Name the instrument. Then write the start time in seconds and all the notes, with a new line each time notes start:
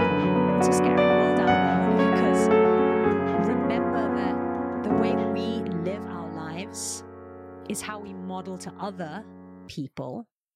grand piano
Already playing: F#2 B4
0.10 D3
0.23 F#3
0.36 B3
0.48 D4
0.61 F#4
0.73 D4
0.86 B3
0.97 D4 D5
1.10 F#4
1.23 D4
1.36 B3
1.47 F#2 F#5
1.61 C#3
1.74 F#3
1.87 A3
1.99 C#4 C#5
2.12 F#4
2.25 C#4
2.39 A3
2.51 C#4 A4
2.65 F#4
2.79 C#4
2.92 A3
3.04 F#2 G#4
3.19 C#3
3.34 F3
3.49 B3
3.63 C#4
3.77 F4
3.93 C#4
4.09 B3
4.25 C#4
4.42 F4
4.59 C#4
4.75 B3
4.90 F#2 C#3 A3 C#4 F#4